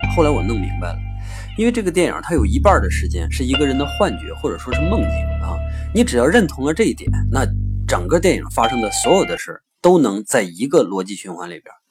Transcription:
X:1
M:6/8
L:1/8
Q:3/8=51
K:Gdor
V:1 name="Clean electric guitar"
g4 z2 | z3 f2 z | e4- e z | z4 g f |]
V:2 name="Fingered electric bass" clef=bass
G,,,6 | D,,,6 | D,,,6 | G,,,6 |]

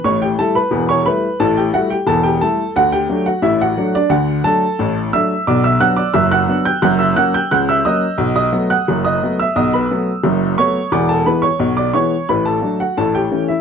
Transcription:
X:1
M:2/4
L:1/16
Q:1/4=88
K:D
V:1 name="Upright piano"
[cc'] [Gg] [Aa] [Bb]2 [cc'] [Bb]2 | [Aa] [Gg] [Ff] [Gg] [Aa] [Gg] [Aa]2 | [Ff] [Gg]2 [Ff] [Ee] [Ff]2 [Dd] | [Ff]2 [Aa]4 [ee']2 |
[dd'] [ee'] [ff'] [dd'] [ee'] [ff']2 [gg'] | [ff'] [ee'] [ff'] [gg'] [ff'] [ee'] [_e_e']2- | [_e_e'] [^d^d']2 [ff']2 [dd']2 [=e=e'] | [^d^d'] [Bb] z4 [cc']2 |
[dd'] [Aa] [Bb] [cc']2 [dd'] [cc']2 | [Bb] [Aa]2 [Ff] [Aa] [Gg]2 [Ee] |]
V:2 name="Upright piano" clef=bass
[A,,,A,,]2 [G,A,E]2 [E,,,E,,]2 [G,A,E]2 | [A,,,A,,]2 [G,A,E]2 [E,,,E,,]2 [G,A,E]2 | [D,,D,]2 [F,A,D]2 [A,,,A,,]2 [F,A,D]2 | [D,,D,]2 [F,A,D]2 [A,,,A,,]2 [F,A,D]2 |
[B,,,B,,]2 [F,B,D]2 [F,,,F,,]2 [F,B,D]2 | [F,,,F,,]2 [F,^A,C]2 [C,,C,]2 [F,A,C]2 | [B,,,B,,]2 [F,A,B,]2 [F,,,F,,]2 [F,A,B,]2 | [B,,,B,,]2 [F,A,B,]2 [F,,,F,,]2 [F,A,B,]2 |
[E,,,E,,]2 [E,^G,B,]2 [B,,,B,,]2 [E,G,B,]2 | [A,,,A,,]2 [F,A,D]2 [A,,,A,,]2 [E,A,C]2 |]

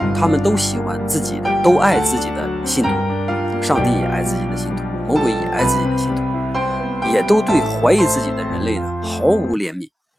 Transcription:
X:1
M:2/4
L:1/16
Q:1/4=64
K:Gphr
V:1 name="Grand piano"
[Ff]6 [Gg]2 | [=A^f=a]4 [Bgb]2 [=F=f]2 | [K:C] [Gdg]6 [Aa]2 | [Bb]4 [cgc']2 [Gg]2 |
[Aea]2 [cac']6 |]
V:2 name="Grand piano" clef=bass
[G,,,G,,] D G, B, G, F, G, D, | D,, D ^F, C G,, D G, B, | [K:C] [B,,,B,,] F G, D G, F, G, F, | [C,,C,] C G, E C B, C G, |
[A,,,A,,] E A, C F,, F A, C |]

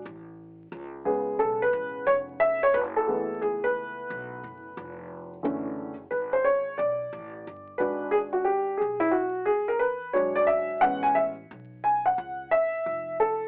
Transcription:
X:1
M:4/4
L:1/16
Q:"Swing 16ths" 1/4=89
K:A
V:1 name="Upright piano"
z6 G2 A B3 c2 e c | B A3 G B8- B2 z | z4 B =c ^c2 d6 B2 | G F =G2 ^G E F2 G _B =B2 c d e2 |
f g e2 z2 g f3 e4 A2 |]
V:2 name="Upright piano"
z6 [C,G,B,]8- [C,G,B,]2 | z2 [E,A,B,G]12- [E,A,B,G]2 | [D,E,A,C]2 z12 [G,DF]2- | [G,DF]4 z8 [F,G,D]4 |
[G,B,C]2 z12 z2 |]
V:3 name="Upright bass" clef=bass
A,,,4 C,,4 B,,,2 A,,,2 =F,,,4 | F,,,4 C,,4 B,,,2 F,,,2 =F,,,4 | F,,,4 G,,,4 B,,,2 A,,,2 =G,,,2 ^G,,,2- | G,,,4 B,,,4 D,,2 E,,2 E,,,4 |
A,,,4 B,,,4 C,,2 A,,,2 =F,,,4 |]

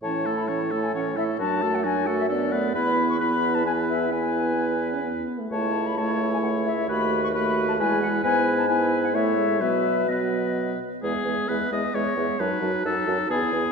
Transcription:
X:1
M:3/4
L:1/16
Q:1/4=132
K:Emix
V:1 name="Flute"
a3 b a3 g f2 e2 | a3 f g2 f e d4 | b3 c' b3 a g2 e2 | g8 z4 |
[K:E] a3 b a3 g f2 e2 | b3 c' b3 a g2 f2 | g3 a g3 f e4 | e4 d6 z2 |
e2 e2 e2 e2 e2 e2 | a2 a2 a2 a2 g2 g2 |]
V:2 name="Oboe"
c2 A2 c2 A2 c2 A2 | F2 A2 F2 A2 A2 B2 | B4 B4 B4 | B8- B2 z2 |
[K:E] c4 c8 | B4 B4 B4 | B4 B4 c4 | B4 B6 z2 |
G4 B2 d2 c4 | B4 A4 G4 |]
V:3 name="Clarinet"
C2 E2 C2 E2 C2 E2 | D2 F2 D2 F2 D2 B,2 | E4 E4 E4 | E8- E2 z2 |
[K:E] E4 E8 | F4 F4 E4 | E4 E4 E4 | B,4 B,6 z2 |
B,2 B,2 B,2 B,2 B,2 B,2 | D2 D2 D2 D2 E2 E2 |]
V:4 name="French horn"
E,2 A,2 E,2 A,2 E,2 A,2 | F,2 A,2 F,2 A,2 B,2 A,2 | B,4 B,4 B,4 | B,4 B,3 C B,3 A, |
[K:E] A,4 A,8 | A,4 A,4 G,4 | B,4 B,4 A,2 G,2 | F,4 F,6 z2 |
G,2 G,2 G,2 G,2 G,2 G,2 | F,2 F,2 F,2 F,2 B,2 B,2 |]
V:5 name="Bassoon" clef=bass
A,,12 | F,,12 | E,,12- | E,,8- E,,2 z2 |
[K:E] C,,12 | D,,8 E,,4 | G,,8 A,,4 | B,,8- B,,2 z2 |
E,,2 E,,2 E,,2 E,,2 E,,2 E,,2 | F,,2 F,,2 F,,2 F,,2 E,,2 E,,2 |]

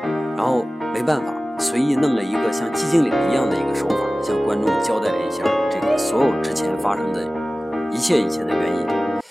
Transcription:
X:1
M:4/4
L:1/16
Q:1/4=78
K:Ebmix
V:1 name="Nylon-string guitar"
e4 z12 | z2 B2 c2 A2 B2 c2 d2 e2- | e4 z8 z2 B2 |]
V:2 name="Grand piano"
[B,EG]2 [B,EF]2 [B,EB]2 [B,EF]2 [B,EG]2 [B,EG]2 [B,EG]2 [B,EG]2 | [DEF]2 [DEF]2 [DEG]2 [DEA]2 [DEF]2 [DEF]2 [DEA]2 [DEF]2 | [B,EG]2 [B,EB]2 [B,EB]2 [B,EB]2 [B,EG]2 [B,EG]2 [B,EG]2 [B,EG]2 |]
V:3 name="Grand piano" clef=bass
E,6 z8 z2 | D,6 z8 z2 | E,6 z8 z2 |]
V:4 name="Bassoon" clef=bass
z16 | D,,6 D,,3 z F,,4 D,,2 | E,,3 D,, E,,4- E,, z E,,2 F,,2 G,,2 |]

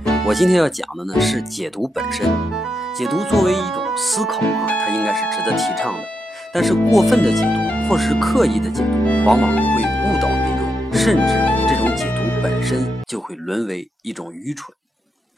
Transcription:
X:1
M:4/4
L:1/16
Q:1/4=110
K:A
V:1 name="Violin"
z16 | z16 | z2 g3 a g2 f2 e6 | [K:Am] z2 d2 e2 g2 f6 z2 |
z2 e2 f2 a2 g6 z2 | z2 g2 a3 f ^d4 z4 |]
V:2 name="Bandoneon"
[Aa]4 z8 z2 [B,B]2- | [B,B]2 [A,A] [B,B]3 [Cc]3 [Dd] [Cc]2 [B,B]2 [A,A]2- | [A,A]12 z4 | [K:Am] z16 |
z16 | z16 |]
V:3 name="String section"
[A,DF]2 z6 [A,DF]2 z6 | [A,DE]2 z6 [G,CE]2 z6 | [A,CE]2 z6 [A,CE]2 z6 | [K:Am] [A,CE]8 [E,F,D]8 |
[B,DG]8 [CDG]8 | [CEA]8 [B,^DA]8 |]
V:4 name="Nylon-string guitar"
[D,A,DF]2 z6 [D,A,DF]2 z6 | [D,A,B,E]2 z6 [B,,E,G,CE]2 z6 | [E,A,CE]2 z6 [E,A,CE]2 z6 | [K:Am] [E,A,CE]8 z8 |
[D,G,B,G]8 z8 | [C,E,A,CE]8 z8 |]
V:5 name="Double bass" clef=bass
D,,2 z6 A,,,2 z4 D,,2 | E,,2 z6 E,,2 z6 | z16 | [K:Am] A,,,8 D,,8 |
D,,8 C,,8 | C,,8 B,,,8 |]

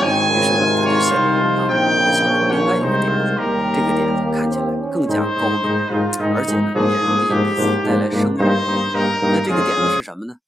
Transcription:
X:1
M:3/4
L:1/8
Q:1/4=108
K:Ab
V:1 name="Trumpet"
a3 d c2 | g3 d c2 | B4 z2 | c3 F E2 |
A2 G3 z | c2 B2 A2 |]
V:2 name="Trumpet"
A2 F4 | E2 D D E F | G4- G z | E E E E E E |
=D D D D D D | E E E E F F |]
V:3 name="French horn"
C2 E2 E2 | C2 B,2 A,2 | G,2 G, B, C D | A, A, A, A, A, A, |
B, B, B, B, B, B, | B, B, B, B, D D |]
V:4 name="Euphonium" clef=bass
E, D, C,2 E, F, | E, D, F,2 E,2 | E,4- E, z | E, E, E, E, E, E, |
F, F, F, F, F, F, | E, E, E, E, A, A, |]
V:5 name="Tuba" clef=bass
A,,,4 C,,2 | B,,,4 C,,2 | E,,4- E,, z | A,, A,, A,, A,, A,, A,, |
A,, A,, A,, A,, A,, A,, | G,, G,, G,, G,, F,, F,, |]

